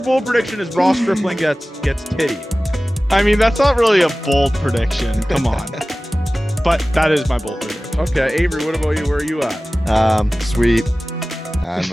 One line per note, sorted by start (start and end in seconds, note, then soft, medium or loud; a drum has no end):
0.00 1.82 B2 medium
0.00 0.64 F#3 medium
0.00 1.82 D4 medium
0.00 1.84 D4 medium
0.00 1.82 E4 medium
0.00 1.82 F#4 medium
0.00 1.82 A4 medium
0.00 1.84 A4 medium
0.00 5.45 B4 medium
0.00 1.82 C#5 medium
0.00 maracas soft
0.18 maracas soft
0.26 0.90 B4 medium
0.26 maracas medium
0.36 0.45 E4 medium
0.36 2.88 C#5 medium
0.36 0.45 C#5 loud
0.40 0.45 A3 medium
0.40 0.45 D4 medium
0.40 0.45 F#4 medium
0.40 maracas soft
0.48 snare loud
0.48 maracas soft
0.63 maracas soft
0.71 maracas medium
0.85 maracas soft
0.93 1.07 A3 medium
0.93 1.07 D4 medium
0.93 1.07 E4 medium
0.93 1.07 F#4 medium
0.93 1.07 C#5 medium
0.93 maracas soft
1.07 maracas soft
1.16 maracas medium
1.30 1.35 A3 medium
1.30 1.35 D4 medium
1.30 1.35 E4 medium
1.30 1.35 F#4 medium
1.30 1.61 A4 medium
1.30 1.35 C#5 medium
1.30 maracas soft
1.38 snare loud
1.38 maracas soft
1.53 maracas soft
1.61 maracas medium
1.74 maracas soft
1.83 1.95 C#2 loud
1.83 5.45 E3 medium
1.83 2.15 B3 medium
1.83 5.41 C#4 medium
1.83 5.41 E4 medium
1.83 2.15 E4 medium
1.83 2.15 F#4 medium
1.83 3.62 F#4 medium
1.83 2.15 G#4 medium
1.83 5.41 B4 medium
1.83 2.15 D#5 loud
1.83 kick loud
1.83 maracas medium
1.98 closed hi-hat medium
1.98 maracas soft
2.06 closed hi-hat loud
2.10 6.09 D#6 medium
2.20 2.26 B3 medium
2.20 2.26 E4 medium
2.20 2.26 F#4 medium
2.20 2.26 G#4 medium
2.20 2.26 D#5 loud
2.20 closed hi-hat medium
2.20 maracas medium
2.29 2.72 E5 loud
2.29 snare loud
2.29 maracas medium
2.43 5.45 F#5 medium
2.43 closed hi-hat soft
2.43 maracas soft
2.51 2.63 C#2 medium
2.51 closed hi-hat loud
2.51 high conga medium
2.65 kick loud
2.65 closed hi-hat medium
2.65 maracas medium
2.73 2.94 F#2 loud
2.73 2.88 B3 medium
2.73 2.88 E4 medium
2.73 2.88 F#4 medium
2.73 2.88 G#4 medium
2.73 2.91 B4 medium
2.73 2.88 D#5 medium
2.73 cross-stick medium
2.73 maracas medium
2.88 closed hi-hat soft
2.88 maracas soft
2.96 3.52 G#1 medium
2.96 kick loud
2.96 closed hi-hat loud
3.10 3.16 B3 medium
3.10 3.16 E4 medium
3.10 3.16 F#4 medium
3.10 3.16 G#4 medium
3.10 3.16 D#5 loud
3.10 closed hi-hat medium
3.10 high conga medium
3.10 maracas medium
3.19 snare loud
3.19 maracas medium
3.33 cross-stick medium
3.33 closed hi-hat medium
3.33 high conga medium
3.33 maracas soft
3.42 closed hi-hat loud
3.56 3.69 B4 medium
3.56 closed hi-hat medium
3.56 maracas medium
3.64 3.76 C#2 medium
3.64 5.43 G#4 medium
3.64 kick loud
3.64 maracas medium
3.78 closed hi-hat medium
3.78 maracas soft
3.87 closed hi-hat loud
4.00 4.06 B3 medium
4.00 4.06 E4 loud
4.00 4.06 F#4 medium
4.00 4.06 G#4 medium
4.00 4.06 D#5 loud
4.00 closed hi-hat medium
4.00 maracas medium
4.09 4.18 E5 medium
4.09 snare loud
4.09 maracas medium
4.23 4.29 E5 medium
4.23 cross-stick medium
4.23 closed hi-hat soft
4.23 maracas soft
4.32 4.44 C#2 medium
4.32 closed hi-hat loud
4.32 high conga medium
4.46 kick loud
4.46 closed hi-hat medium
4.46 maracas medium
4.54 4.74 F#2 loud
4.54 4.68 B3 medium
4.54 4.68 E4 medium
4.54 4.68 F#4 medium
4.54 4.68 G#4 medium
4.54 5.19 C#5 medium
4.54 4.68 D#5 medium
4.54 maracas medium
4.69 closed hi-hat soft
4.69 maracas soft
4.77 5.32 G#1 medium
4.77 kick loud
4.77 closed hi-hat loud
4.77 high conga medium
4.91 4.96 B3 medium
4.91 4.96 E4 loud
4.91 4.96 F#4 medium
4.91 4.96 G#4 medium
4.91 4.96 D#5 loud
4.91 closed hi-hat medium
4.91 maracas medium
5.00 cross-stick medium
5.00 snare loud
5.00 maracas medium
5.14 kick medium
5.14 closed hi-hat medium
5.14 maracas soft
5.22 cross-stick medium
5.22 closed hi-hat loud
5.36 closed hi-hat medium
5.36 high conga medium
5.36 maracas medium
5.44 5.56 D#2 loud
5.44 7.86 F#3 medium
5.44 9.02 C#4 medium
5.44 7.01 D#4 medium
5.44 7.01 F#4 medium
5.44 7.01 G#4 medium
5.44 kick loud
5.44 maracas medium
5.59 closed hi-hat medium
5.59 maracas soft
5.67 closed hi-hat loud
5.81 5.86 C#4 medium
5.81 5.86 F#4 medium
5.81 5.86 G#4 medium
5.81 5.86 A#4 medium
5.81 5.86 F5 loud
5.81 closed hi-hat medium
5.81 maracas medium
5.90 6.33 F#5 medium
5.90 snare loud
5.90 maracas medium
6.04 closed hi-hat soft
6.04 maracas soft
6.12 6.24 D#2 medium
6.12 closed hi-hat loud
6.12 high conga medium
6.26 kick loud
6.26 closed hi-hat medium
6.26 maracas medium
6.34 6.55 G#2 loud
6.34 6.49 C#4 medium
6.34 6.49 F#4 medium
6.34 6.49 G#4 medium
6.34 6.49 A#4 medium
6.34 6.52 C#5 medium
6.34 6.49 F5 medium
6.34 cross-stick medium
6.34 maracas medium
6.49 closed hi-hat soft
6.49 maracas soft
6.57 7.00 A#1 medium
6.57 6.74 D#5 medium
6.57 kick loud
6.57 closed hi-hat loud
6.71 6.77 C#4 medium
6.71 6.77 F#4 medium
6.71 6.77 G#4 medium
6.71 6.77 A#4 medium
6.71 6.77 F5 loud
6.71 closed hi-hat medium
6.71 high conga medium
6.71 maracas medium
6.80 snare loud
6.80 maracas medium
6.94 cross-stick medium
6.94 closed hi-hat medium
6.94 high conga medium
6.94 maracas soft
7.02 11.64 E3 medium
7.02 9.04 D4 medium
7.02 11.64 E4 medium
7.02 9.04 A4 medium
7.02 7.11 D5 medium
7.02 closed hi-hat loud
7.11 9.05 D6 medium
7.17 7.22 D5 medium
7.17 9.05 A5 medium
7.17 closed hi-hat medium
7.17 maracas medium
7.25 7.37 B1 loud
7.25 kick loud
7.25 maracas medium
7.39 closed hi-hat medium
7.39 maracas soft
7.47 8.12 B4 loud
7.47 closed hi-hat loud
7.61 7.67 A3 medium
7.61 7.67 D4 medium
7.61 7.67 E4 medium
7.61 7.67 F#4 medium
7.61 7.67 C#5 loud
7.61 closed hi-hat medium
7.61 maracas medium
7.70 snare loud
7.70 maracas medium
7.84 cross-stick soft
7.84 closed hi-hat soft
7.84 maracas soft
7.93 8.04 B1 medium
7.93 closed hi-hat loud
7.93 high conga medium
8.07 kick loud
8.07 closed hi-hat medium
8.07 maracas medium
8.15 8.29 A3 medium
8.15 8.29 D4 medium
8.15 8.29 E4 medium
8.15 8.29 F#4 medium
8.15 8.29 C#5 medium
8.15 maracas medium
8.29 closed hi-hat soft
8.29 maracas soft
8.38 8.50 B1 loud
8.38 kick loud
8.38 closed hi-hat loud
8.38 high conga medium
8.51 8.83 A4 loud
8.51 closed hi-hat medium
8.51 maracas medium
8.60 cross-stick medium
8.60 snare loud
8.60 maracas medium
8.74 8.83 A3 medium
8.74 8.83 D4 medium
8.74 8.83 E4 medium
8.74 8.83 F#4 medium
8.74 8.83 D5 medium
8.74 kick medium
8.74 closed hi-hat medium
8.74 maracas soft
8.83 8.95 E2 medium
8.83 cross-stick medium
8.83 closed hi-hat loud
8.96 9.04 A3 medium
8.96 9.04 D4 medium
8.96 9.04 E4 medium
8.96 9.04 F#4 medium
8.96 9.04 C#5 medium
8.96 closed hi-hat medium
8.96 high conga medium
8.96 maracas medium
9.05 9.17 C#2 loud
9.05 11.64 B3 medium
9.05 11.64 C#4 medium
9.05 11.64 F#4 medium
9.05 kick loud
9.05 maracas medium
9.20 11.64 B4 medium
9.20 closed hi-hat medium
9.20 maracas soft
9.28 closed hi-hat loud
9.38 9.47 E4 loud
9.38 11.64 D#6 medium
9.42 9.47 B3 medium
9.42 9.47 F#4 medium
9.42 9.47 G#4 medium
9.42 9.47 D#5 loud
9.42 11.64 F#5 medium
9.42 closed hi-hat medium
9.42 maracas medium
9.50 9.94 E5 medium
9.50 snare loud
9.50 maracas medium
9.65 closed hi-hat soft
9.65 maracas soft
9.73 9.85 C#2 medium
9.73 closed hi-hat loud
9.73 high conga medium
9.87 kick loud
9.87 closed hi-hat medium
9.87 maracas medium
9.95 10.15 F#2 loud
9.95 10.09 B3 medium
9.95 10.09 E4 medium
9.95 10.09 F#4 medium
9.95 10.10 G#4 medium
9.95 10.13 B4 medium
9.95 10.09 D#5 medium
9.95 cross-stick medium
9.95 maracas medium
10.10 closed hi-hat soft
10.10 maracas soft
10.18 10.74 G#1 medium
10.18 kick loud
10.18 closed hi-hat loud
10.32 10.38 B3 medium
10.32 10.38 E4 medium
10.32 10.38 F#4 medium
10.32 10.37 G#4 medium
10.32 10.38 D#5 loud
10.32 closed hi-hat medium
10.32 high conga medium
10.32 maracas medium
10.41 snare loud
10.41 maracas medium
10.55 cross-stick medium
10.55 closed hi-hat medium
10.55 high conga medium
10.55 maracas soft
10.63 closed hi-hat loud
10.77 10.91 B4 loud
10.77 closed hi-hat medium
10.77 maracas medium
10.86 10.98 C#2 loud
10.86 kick loud
10.86 maracas medium
11.00 closed hi-hat medium
11.00 maracas soft
11.08 closed hi-hat loud
11.22 11.28 B3 medium
11.22 11.28 E4 medium
11.22 11.28 F#4 medium
11.22 11.28 G#4 medium
11.22 11.28 D#5 loud
11.22 closed hi-hat medium
11.22 maracas medium
11.31 11.40 E5 medium
11.31 snare loud
11.31 maracas medium
11.45 11.51 E5 medium
11.45 cross-stick soft
11.45 closed hi-hat soft
11.45 maracas soft
11.53 11.64 C#2 medium
11.53 closed hi-hat loud
11.53 high conga medium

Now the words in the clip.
bold prediction is Ross Stripling gets gets tittied. I mean, that's not really a bold prediction. Come on. but that is my bold prediction. Okay, Avery, what about you? Where are you at? Um, sweep. I'm